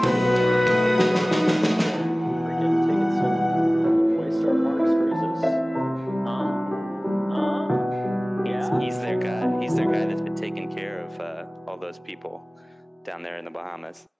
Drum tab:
RD |x-x-x-------|------------|------------|------------|
SD |------oooooo|------------|------------|------------|
BD |o---o-------|------------|------------|------------|

RD |------------|------------|------------|
SD |------------|------------|------------|
BD |------------|------------|------------|